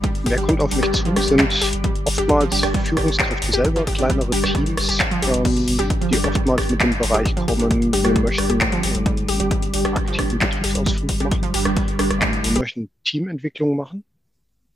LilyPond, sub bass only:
\new Staff \with { instrumentName = "Sub bass" } { \clef bass \time 4/4 \key c \minor \tempo 4 = 133 r8 g,,16 g,,16 r8 g,,16 g,,16 r8 g,,16 g,,16 r8 g,,16 g,,16 | r8 g,,16 g,,16 r8 g,,16 g,,16 r8 g,,16 g,,16 r8 g,,16 g,,16 | r8 g,,16 g,,16 r8 g,,16 g,,16 r8 g,,16 g,,16 r8 g,,16 g,,16 | r8 g,,16 g,,16 r8 g,,16 g,,16 r8 g,,16 g,,16 r8 g,,16 g,,16 |
r8 g,,16 g,,16 r8 g,,16 g,,16 r8 g,,16 g,,16 r8 g,,16 g,,16 | r8 g,,16 g,,16 r8 g,,16 g,,16 r8 g,,16 g,,16 r8 g,,16 g,,16 | r8 g,,16 g,,16 r8 g,,16 g,,16 r8 g,,16 g,,16 r8 g,,16 g,,16 | }